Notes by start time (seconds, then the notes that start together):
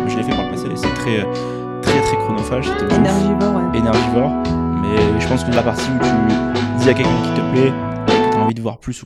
Already playing: A1 F#3 B3 C#4 D4 F#4 B4 F#5 C#6 D6
0.31 B1 D5, kick, closed hi-hat
0.83 B1 B2 F#3 C#4 D4 F#4 B4, kick, closed hi-hat
1.35 closed hi-hat
1.86 G#1 F#3 C#4 D4 F#4 A4 B4, snare, closed hi-hat
2.37 D2 C#4 D4 F#4, closed hi-hat
2.66 G#4
2.90 E2 B2 E3 B3 E4 F#4 G#4 E5 B5 E6, kick, closed hi-hat
2.98 G#4
3.40 closed hi-hat
3.68 D2
3.93 E3 B3 E4 F#4 G#4, snare, closed hi-hat
4.45 E2, kick, closed hi-hat
4.96 E2 E3 B3 E4 G#4 F#6, kick, snare
5.25 snare
5.48 D5, snare
5.77 snare
6.00 C#2 E3 B3 E4 F#4 G#4 E5, snare
6.29 snare
6.51 G#1 B3 E4 G#4 F#5, snare
6.81 snare
7.03 A1 A2 E3 A3 B3 C#4 E4 A4 B4 C#5 B5 E6, kick, crash
7.55 C#4 E4 B4, hi-hat pedal, open hi-hat
7.82 A1
8.07 A3 B3 C#4 E4 F#4 A4 B4, snare, hi-hat pedal, open hi-hat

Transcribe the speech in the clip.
Moi, je l'ai fait par le passé et c'est très, euh, très, très chronophage. C'était Énergivore, ouais. énergivore. Mais je pense que la partie où tu dis à quelqu'un qui te plaît et que tu as envie de voir plus ou